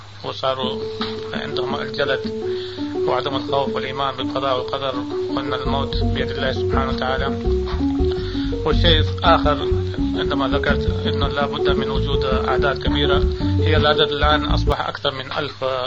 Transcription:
0.63 0.76 A3 medium
0.81 0.95 A4 soft
0.99 1.13 A3 medium
1.17 1.30 A4 soft
1.35 1.48 A3 soft
1.51 1.65 F#4 soft
1.70 1.97 A3 soft
2.06 2.19 A4 medium
2.24 2.38 A3 medium
2.42 2.69 F#4 soft
2.78 2.91 D4 medium
2.95 3.22 F#4 medium
3.30 3.45 D4 medium
3.48 3.62 A4 medium
3.66 3.80 A3 soft
3.85 4.12 A4 medium
4.20 4.48 D4 medium
4.57 4.84 A4 medium
4.93 5.07 D4 medium
5.11 5.25 F#4 soft
5.29 5.43 D4 medium
5.47 5.61 A4 medium
5.65 5.82 F#1 medium
5.65 5.79 A#3 medium
5.83 5.97 A#4 medium
5.92 6.09 F#1 medium
6.01 6.15 A#3 medium
6.19 6.45 F#1 medium
6.19 6.33 A#4 medium
6.37 6.51 A#3 soft
6.46 6.71 F#2 medium
6.56 6.69 F#4 medium
6.73 6.82 C#2 medium
6.73 7.00 A#3 medium
6.91 7.17 D#2 medium
7.08 7.22 A#4 medium
7.18 7.35 F#2 medium
7.26 7.40 A#3 medium
7.44 7.62 C2 medium
7.44 7.72 F#4 medium
7.72 7.98 D#2 medium
7.80 7.94 C#4 medium
7.99 8.08 D#2 medium
7.99 8.26 F#4 medium
8.17 8.34 F#1 medium
8.34 8.48 C#4 soft
8.44 8.61 F#1 medium
8.52 8.66 A#4 medium
8.70 8.97 F#1 medium
8.70 8.84 A#3 medium
8.88 9.16 A#4 medium
8.98 9.24 F#2 medium
9.25 9.34 C#2 medium
9.25 9.53 C#4 medium
9.44 9.69 D#2 medium
9.60 9.88 F#4 medium
9.71 9.88 F#2 medium
9.97 10.15 C2 medium
9.97 10.11 C#4 medium
10.15 10.29 F#4 soft
10.25 10.50 D#2 medium
10.33 10.47 C#4 medium
10.51 10.60 D#2 medium
10.51 10.65 G#4 medium
10.69 10.78 D2 medium
10.69 10.83 A3 medium
10.87 11.22 F#2 medium
10.87 11.01 A4 medium
11.04 11.19 A3 medium
11.22 11.41 D3 medium
11.22 11.37 A4 medium
11.41 11.55 A3 medium
11.59 11.73 F#4 medium
11.68 11.94 D2 medium
11.77 12.05 A3 medium
11.95 12.12 A1 medium
12.13 12.22 D2 medium
12.13 12.27 A4 medium
12.31 12.57 D2 medium
12.31 12.45 A3 medium
12.50 12.77 F#4 medium
12.58 12.76 D2 medium
12.86 13.12 D2 medium
12.86 13.00 D4 medium
13.04 13.31 F#4 medium
13.13 13.21 F#2 medium
13.22 13.31 D2 medium
13.40 13.74 F#2 medium
13.40 13.54 D4 medium
13.59 13.72 A4 medium
13.76 13.94 D3 medium
13.76 13.91 A3 medium
13.95 14.22 A4 medium
14.22 14.47 D2 medium
14.31 14.58 D4 medium
14.49 14.66 A1 medium
14.67 14.72 D2 medium
14.67 14.72 A4 medium

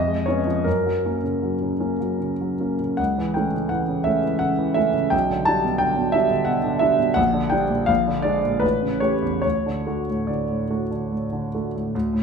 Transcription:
0.00 0.63 F2 soft
0.00 0.26 D#5 medium
0.08 0.39 G#3 soft
0.26 0.45 B3 soft
0.26 0.45 C#4 soft
0.26 0.65 C#5 medium
0.47 0.66 F3 soft
0.64 2.95 F#2 soft
0.64 2.18 A#4 medium
0.86 1.15 F#3 soft
1.05 1.21 A#3 soft
1.05 1.21 C#4 soft
1.24 1.53 C#3 soft
1.42 1.72 F#3 soft
1.62 1.92 C#3 soft
1.80 1.97 A#3 soft
1.80 1.97 C#4 soft
2.00 2.32 F#3 soft
2.20 2.52 C#3 soft
2.41 2.73 F#3 soft
2.60 2.78 A#3 soft
2.60 2.78 C#4 soft
2.80 2.99 C#3 soft
2.97 5.09 C#2 soft
2.97 3.35 F#5 medium
3.18 3.47 E3 soft
3.34 3.52 A3 soft
3.34 3.53 C#4 soft
3.34 3.71 G5 soft
3.54 3.83 C#3 soft
3.69 4.00 E3 soft
3.69 4.06 F#5 medium
3.89 4.17 C#3 soft
4.04 4.22 A3 soft
4.04 4.23 C#4 soft
4.04 4.40 E5 medium
4.24 4.52 E3 soft
4.39 4.70 C#3 soft
4.39 4.76 F#5 medium
4.59 4.87 E3 soft
4.74 4.93 A3 soft
4.74 4.93 C#4 soft
4.74 5.11 E5 medium
4.93 5.12 C#3 soft
5.10 7.13 B1 soft
5.10 5.47 G5 medium
5.30 5.59 D3 soft
5.45 5.63 G3 soft
5.45 5.64 D4 soft
5.45 5.81 A5 medium
5.64 5.92 B2 soft
5.78 6.08 D3 soft
5.78 6.14 G5 medium
5.98 6.25 B2 soft
6.12 6.30 G3 soft
6.12 6.30 D4 soft
6.12 6.47 E5 medium
6.30 6.58 D3 soft
6.45 6.75 B2 soft
6.45 6.81 F#5 medium
6.64 6.93 D3 soft
6.79 6.98 G3 soft
6.79 6.98 D4 soft
6.79 7.16 E5 medium
6.99 7.17 B2 soft
7.14 7.86 A#1 medium
7.14 7.52 F#5 medium
7.34 7.63 D3 soft
7.50 7.69 G3 soft
7.50 7.69 D4 soft
7.50 7.87 G5 medium
7.70 7.89 A#2 soft
7.86 8.60 A#1 medium
7.86 8.24 F5 medium
8.07 8.36 D3 soft
8.22 8.41 G#3 soft
8.22 8.42 D4 soft
8.22 8.61 D5 medium
8.44 8.63 A#2 soft
8.60 9.41 A1 medium
8.60 9.01 B4 medium
8.82 9.14 C#3 soft
9.00 9.21 A3 soft
9.00 9.21 G4 soft
9.00 9.40 C#5 medium
9.22 9.44 E2 soft
9.42 11.90 D2 soft
9.42 10.27 C#5 medium
9.66 10.00 D3 soft
9.87 10.06 A3 soft
9.87 10.06 F#4 soft
10.10 10.42 A2 soft
10.27 10.62 D3 soft
10.27 11.11 D5 soft
10.49 10.82 A2 soft
10.70 10.89 A3 soft
10.70 10.89 F#4 soft
10.91 11.25 D3 soft
11.12 11.46 A2 soft
11.33 11.67 D3 soft
11.55 11.73 A3 soft
11.55 11.73 F#4 soft
11.75 11.94 A2 soft
11.95 12.22 D2 medium
12.13 12.22 A2 soft

